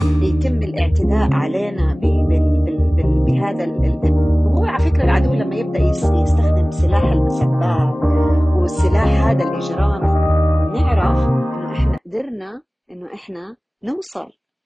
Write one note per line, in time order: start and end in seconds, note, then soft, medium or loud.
0.01 0.24 D#2 medium
0.01 0.97 D#3 medium
0.01 1.01 D#3 medium
0.01 0.98 A#3 medium
0.01 1.03 A#3 medium
0.01 0.98 D4 medium
0.01 1.03 D4 medium
0.01 1.01 G4 medium
0.01 0.98 G4 medium
0.01 1.04 G4 loud
0.01 1.01 D6 medium
0.15 0.31 A#4 medium
0.28 0.62 D#2 medium
0.77 0.88 D#2 medium
0.77 0.86 A#4 medium
0.90 1.01 D#2 medium
0.90 0.98 A#4 medium
1.02 1.24 C#2 medium
1.02 1.97 C#3 medium
1.02 2.02 F3 medium
1.02 1.98 G#3 medium
1.02 2.02 G#3 medium
1.02 2.02 C4 medium
1.02 1.98 C4 medium
1.02 2.03 C4 medium
1.02 1.98 F4 medium
1.02 2.04 G#4 medium
1.02 2.02 F5 medium
1.02 2.02 C#6 medium
1.28 1.38 C#3 medium
1.40 1.56 C5 medium
1.78 1.88 C#2 medium
2.02 2.24 D#2 medium
2.02 2.98 D3 medium
2.02 2.98 D#3 medium
2.02 3.02 A#3 medium
2.02 2.98 A#3 medium
2.02 2.78 D4 medium
2.02 2.98 G4 medium
2.02 2.77 G4 loud
2.02 3.02 G5 medium
2.02 3.02 D6 medium
2.02 4.01 D#6 medium
2.15 2.65 D#5 medium
2.28 2.62 D#2 medium
2.77 2.88 D#2 medium
2.77 3.03 D4 soft
2.77 3.03 G4 medium
2.91 3.01 D#2 medium
3.02 3.24 C2 medium
3.02 3.98 D#3 medium
3.02 3.98 A#3 medium
3.02 3.51 A#3 medium
3.02 3.98 C4 medium
3.02 3.52 D#4 medium
3.02 3.98 G4 medium
3.02 3.53 G4 loud
3.02 4.02 C5 medium
3.02 4.02 A#5 medium
3.28 3.38 C3 medium
3.52 4.01 A#3 medium
3.52 4.03 D#4 medium
3.52 4.03 G4 medium
3.78 3.89 C2 medium
4.02 4.24 D#2 medium
4.02 4.98 D#3 medium
4.02 4.78 A#3 medium
4.02 4.98 A#3 medium
4.02 5.02 D4 medium
4.02 4.98 D4 medium
4.02 4.78 D4 medium
4.02 4.98 G4 medium
4.02 4.76 G4 medium
4.02 5.02 G5 medium
4.02 5.02 D#6 medium
4.16 4.31 A#4 medium
4.28 4.62 D#2 medium
4.77 4.88 D#2 medium
4.77 5.04 D4 soft
4.77 5.03 G4 medium
4.77 4.86 A#4 medium
4.90 5.01 D#2 medium
4.90 4.98 A#4 medium
5.02 5.24 C#2 medium
5.02 5.97 C#3 medium
5.02 6.01 F3 medium
5.02 5.98 G#3 medium
5.02 6.03 G#3 medium
5.02 6.02 C4 medium
5.02 5.98 C4 medium
5.02 6.04 C4 loud
5.02 5.98 F4 medium
5.02 6.04 G#4 medium
5.02 6.02 F5 medium
5.02 6.02 C#6 medium
5.28 5.38 C#3 medium
5.78 5.88 C#2 medium
5.78 5.94 D#5 medium
6.02 6.24 D#2 medium
6.02 7.02 D#3 medium
6.02 6.98 D#3 medium
6.02 6.98 A#3 medium
6.02 7.03 A#3 medium
6.02 7.02 D4 medium
6.02 6.98 D4 medium
6.02 7.03 D4 medium
6.02 6.98 G4 medium
6.02 7.04 G4 medium
6.02 7.02 G5 medium
6.02 7.02 D#6 medium
6.28 6.62 D#2 medium
6.41 6.56 D#5 medium
6.78 6.88 D#2 medium
6.91 7.01 D#2 medium
6.91 7.08 C5 medium
7.02 7.24 C2 medium
7.02 7.97 D#3 medium
7.02 7.51 D#3 medium
7.02 7.98 A#3 medium
7.02 7.52 A#3 medium
7.02 7.98 C4 medium
7.02 7.52 C4 medium
7.02 7.98 G4 medium
7.02 7.53 G4 medium
7.02 8.02 C5 medium
7.02 8.02 A#5 medium
7.02 9.00 C6 medium
7.41 7.66 C3 medium
7.52 8.00 D#3 medium
7.52 8.02 A#3 medium
7.52 8.03 C4 medium
7.52 8.03 G4 medium
7.66 7.76 A#2 medium
7.78 7.88 C3 loud
8.02 8.24 D#2 medium
8.02 9.02 D#3 medium
8.02 8.97 D#3 medium
8.02 8.98 A#3 medium
8.02 9.02 A#3 medium
8.02 8.98 D4 medium
8.02 9.03 D4 medium
8.02 8.98 G4 medium
8.02 9.03 G4 loud
8.02 9.02 D5 medium
8.02 9.02 G5 medium
8.15 8.31 A#4 medium
8.28 8.62 D#2 medium
8.78 8.88 D#2 medium
8.78 8.86 A#4 medium
8.90 9.01 D#2 medium
8.90 8.98 A#4 medium
9.02 9.24 C#2 medium
9.02 9.97 C#3 medium
9.02 9.51 F3 medium
9.02 9.98 G#3 medium
9.02 9.52 G#3 medium
9.02 10.02 C4 medium
9.02 9.98 C4 medium
9.02 9.52 C4 medium
9.02 9.98 F4 medium
9.02 9.53 G#4 medium
9.02 10.02 F5 medium
9.02 10.02 C#6 medium
9.28 9.39 C#3 medium
9.40 9.55 C5 medium
9.52 10.01 F3 medium
9.52 10.03 G#3 medium
9.52 10.03 C4 medium
9.52 10.03 G#4 medium
9.78 9.88 C#2 loud
10.01 10.24 D#2 medium
10.01 10.97 D#3 medium
10.01 11.01 D#3 medium
10.01 10.97 A#3 medium
10.01 11.03 A#3 medium
10.01 11.03 D4 medium
10.01 10.98 G4 medium
10.01 11.05 G4 medium
10.01 11.02 G5 medium
10.01 11.02 D6 medium
10.01 11.98 D#6 medium
10.15 10.65 D#5 medium
10.28 10.62 D#2 medium
10.78 10.88 D#2 medium
10.90 11.01 D#2 medium
11.01 11.24 C2 medium
11.01 11.97 D#3 medium
11.01 11.98 D#3 medium
11.01 11.98 A#3 medium
11.01 11.98 C4 medium
11.01 11.98 G4 medium
11.01 11.98 G4 loud
11.01 11.98 C5 medium
11.01 11.98 A#5 medium
11.28 11.38 C3 medium
11.78 11.88 C2 loud